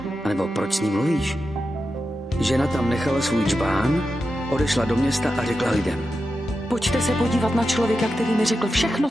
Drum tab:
CC |------|------|------|x-----|
HH |------|xxxxxx|xxxxxx|-xxxxx|
SD |------|-o-o--|---o--|-o-o--|
BD |------|o----o|o----o|o----o|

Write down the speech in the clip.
anebo proč s ní mluvíš. Žena tam nechala svůj džbán, odešla do města a řekla lidem. Pojďte se podívat na člověka, který mi řekl všechno,